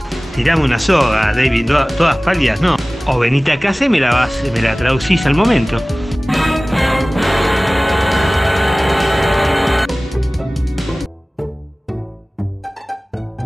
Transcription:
Already playing: C#4 F4 G#4
0.01 F4, closed hi-hat
0.12 F1 F#4, snare, closed hi-hat
0.23 closed hi-hat
0.34 G#1 F4, closed hi-hat
0.45 F#4, closed hi-hat
0.56 A1 C#4 E4 A4, kick, closed hi-hat
0.67 closed hi-hat
0.78 A1 F#4, closed hi-hat
0.90 closed hi-hat
1.01 A1 E4, snare, closed hi-hat
1.12 E4, closed hi-hat
1.23 A1 F#4 F#5, kick, closed hi-hat
1.34 E4, closed hi-hat
1.45 A1 F#4 E5, kick, closed hi-hat
1.56 E4, closed hi-hat
1.67 A1 A4 C#5, kick, closed hi-hat
1.79 E4, closed hi-hat
1.89 G#1 F#4 C#5, snare, closed hi-hat
2.01 closed hi-hat
2.12 G#1 E4 C#5, closed hi-hat
2.23 F#4, closed hi-hat
2.34 A1 E4, closed hi-hat
2.45 closed hi-hat
2.56 A1 F#4, closed hi-hat
2.67 closed hi-hat
2.78 A1 E4, snare, closed hi-hat
2.90 E4, closed hi-hat
3.01 A1 F#4, closed hi-hat
3.12 E4, closed hi-hat
3.23 F#4
3.34 E4
3.45 A4
3.56 E4
3.67 F#4
3.90 E4
4.01 F#4
4.12 A1 C#3 E3 A3 C#4 E4 A4 C#5, kick, closed hi-hat, crash
4.34 A1, closed hi-hat
4.45 closed hi-hat
4.56 A1 E5, snare, closed hi-hat
4.78 A1, kick, closed hi-hat
4.90 closed hi-hat
5.01 A1 F#5, closed hi-hat
5.23 A1, closed hi-hat
5.34 E5, closed hi-hat
5.45 G#1, snare, closed hi-hat
5.67 F#1 D5, closed hi-hat
5.78 closed hi-hat
5.89 G#1 B2 D3 G#3 B3 D4 G#4, kick, closed hi-hat
6.11 G#1, kick, closed hi-hat
6.23 closed hi-hat
6.34 G#1, snare, closed hi-hat
6.56 G#1, closed hi-hat
6.67 closed hi-hat
6.78 G#1, kick, closed hi-hat
7.01 G#1 B3 D4 G#4, kick, closed hi-hat
7.12 closed hi-hat
7.22 F#1, snare, closed hi-hat
7.45 B1, closed hi-hat
7.56 closed hi-hat
7.67 C#2 C#3 E3 C#4 E4 G#4 C#5, kick, closed hi-hat
7.89 C#2, closed hi-hat
8.01 closed hi-hat
8.12 C#2 E5, snare, closed hi-hat
8.34 C#2, kick, closed hi-hat
8.45 closed hi-hat
8.56 C#2 F#5, closed hi-hat
8.78 C#2, closed hi-hat
8.89 E5, closed hi-hat
9.00 B1, snare, closed hi-hat
9.23 A1 D5, closed hi-hat
9.34 closed hi-hat
9.45 B1 D3 F#3 B3 C#4 D4 F#4 B4, kick, closed hi-hat
9.67 B1, kick, closed hi-hat
9.78 closed hi-hat
9.89 B1, snare, closed hi-hat
10.12 B1, closed hi-hat
10.23 closed hi-hat
10.34 B1, kick, closed hi-hat
10.56 B1, kick, closed hi-hat
10.67 closed hi-hat
10.78 A1, snare, closed hi-hat
11.01 G#1 C#4 D4 B4, closed hi-hat

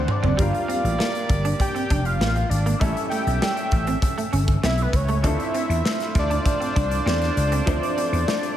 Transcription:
Already playing: F#3 A3 C4 D4 A4 C5
0.08 D5, muted clean electric guitar stroke, mid tom
0.23 F#1 C4, floor tom
0.37 G1 G3 A#3 D4 F4 G4 A#4 D5, kick, closed hi-hat
0.42 F5
0.53 muted clean electric guitar stroke, closed hi-hat
0.68 C4, closed hi-hat
0.84 A1, closed hi-hat
0.99 A#3, snare
1.15 closed hi-hat
1.29 G1, muted clean electric guitar stroke, kick, closed hi-hat
1.45 D4, closed hi-hat
1.60 G5, muted clean electric guitar stroke, kick, closed hi-hat
1.75 C4, closed hi-hat
1.90 F1 D4, kick, closed hi-hat
2.05 F5, closed hi-hat
2.20 A1 A#3, snare
2.36 muted clean electric guitar stroke, closed hi-hat
2.49 G#1 D5, closed hi-hat
2.66 A#3, closed hi-hat
2.79 A1 G3 A3 C#4 E4 A4 E5, kick, closed hi-hat
2.96 muted clean electric guitar stroke, closed hi-hat
3.10 A3 G5, closed hi-hat
3.27 B1, closed hi-hat
3.42 G3, snare
3.57 closed hi-hat
3.71 A1, muted clean electric guitar stroke, kick, closed hi-hat
3.87 C4, closed hi-hat
4.02 muted clean electric guitar stroke, kick, closed hi-hat
4.18 A3, closed hi-hat
4.33 G1 C#4, closed hi-hat
4.48 kick, closed hi-hat
4.63 B1 C4 E5, snare
4.78 closed hi-hat
4.82 B4
4.93 C#2 C#5, muted clean electric guitar stroke, kick, closed hi-hat
5.08 A3, closed hi-hat
5.23 D2 A3 C4 D4 F4 A4 C5, kick, closed hi-hat
5.27 E5
5.39 muted clean electric guitar stroke, closed hi-hat
5.54 C4, closed hi-hat
5.69 E2, closed hi-hat
5.85 A3, snare
6.00 snare, closed hi-hat
6.15 D2 D5, muted clean electric guitar stroke, kick, closed hi-hat
6.30 D4, closed hi-hat
6.45 muted clean electric guitar stroke, kick, closed hi-hat
6.60 C4, closed hi-hat
6.76 C2 D4, kick, closed hi-hat
6.91 closed hi-hat
7.06 E2 C4, snare
7.21 muted clean electric guitar stroke, snare, closed hi-hat
7.37 C#2, closed hi-hat
7.52 C4, closed hi-hat
7.66 D2 F3 A3 C4 D4 C5, kick, closed hi-hat
7.82 muted clean electric guitar stroke, closed hi-hat
7.98 C4, closed hi-hat
8.12 E2, closed hi-hat
8.28 A3, snare
8.43 closed hi-hat

